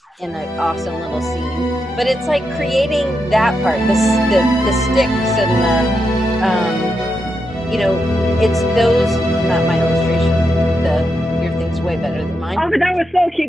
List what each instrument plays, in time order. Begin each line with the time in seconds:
0.22 double bass section E2, cello section G3, viola section B3 G4, violin section B4 E5 G5
0.88 cello section A3, violin section A5
1.09 double bass section D#2, viola section B3 F#4, cello section B3, violin section B4 F#5 B5
1.43 cello section C4, violin section C6
1.53 viola section B3 F#4, cello section B3, violin section B4 F#5 B5
1.87 cello section G3, violin section G5
1.98 double bass section D2, cello section F#3, viola section B3 F#4, violin section B4 D5 F#5
2.41 cello section E3, violin section E5
2.84 cello section D3, viola section B3 F#4, violin section B4 D5
3.28 cello section F#3, viola section B3 F#4, violin section B4 D5 F#5
3.61 cello section B3, violin section B5
3.72 double bass section C2, cello section A3, viola section C4 E4, violin section A4 E5 A5
4.38 cello section B3, violin section B5
4.59 double bass section C2, cello section C4, viola section C4 F#4, violin section A4 E5 C6
4.93 cello section B3, violin section B5
5.04 double bass section A1, cello section A3, viola section C4 F#4, violin section A4 E5 A5
5.49 double bass section B1, viola section A3 F#4, cello section B3, violin section B4 E5 B5
5.85 cello section G3, violin section G5
5.96 cello section A3, viola section A3 F#4, violin section B4 E5 A5
6.45 double bass section B1, timpani B2, cello section F#3, viola section A3 F#4, violin section B4 D#5 F#5
6.54 timpani B2
6.62 timpani B2
6.71 timpani B2
6.79 timpani B2
6.88 timpani B2
6.97 timpani B2, cello section F#3, viola section A3 F#4, violin section B4 D#5 F#5
7.06 timpani B2
7.15 timpani B2
7.25 timpani B2
7.34 timpani B2
7.50 timpani E2, double bass section E2, cello section E3, viola section B3 G4, violin section B4 E5
7.57 timpani E2
7.64 timpani E2
7.72 timpani E2
7.79 timpani E2
7.86 timpani E2
7.94 timpani E2
8.01 timpani E2
8.08 timpani E2
8.15 timpani E2
8.22 timpani E2
8.29 timpani E2
8.37 timpani E2
8.44 timpani E2
8.52 timpani E2
8.59 timpani E2
8.67 timpani E2
8.74 timpani E2
8.81 timpani E2
8.89 timpani E2
8.96 timpani E2
9.04 timpani E2
9.11 timpani E2
9.18 timpani E2
9.25 timpani E2
9.32 timpani E2
9.39 timpani E2
9.46 timpani E2
9.53 timpani E2
9.60 timpani E2
9.67 timpani E2
9.75 timpani E2
9.82 timpani E2
9.89 timpani E2
9.97 timpani E2
10.04 timpani E2
10.12 timpani E2
10.19 timpani E2
10.25 timpani E2
10.32 timpani E2
10.40 timpani E2
10.47 timpani E2
10.55 timpani E2
10.62 timpani E2
10.70 timpani E2
10.77 timpani E2
10.84 timpani E2
10.92 timpani E2
10.99 timpani E2
11.07 timpani E2
11.14 timpani E2
11.22 timpani E2
11.29 timpani E2
11.37 timpani E2
11.45 timpani E2
11.52 timpani E2
11.59 timpani E2
11.66 timpani E2
11.73 timpani E2
11.80 timpani E2
11.88 timpani E2
11.96 timpani E2
12.03 timpani E2
12.10 timpani E2
12.17 timpani E2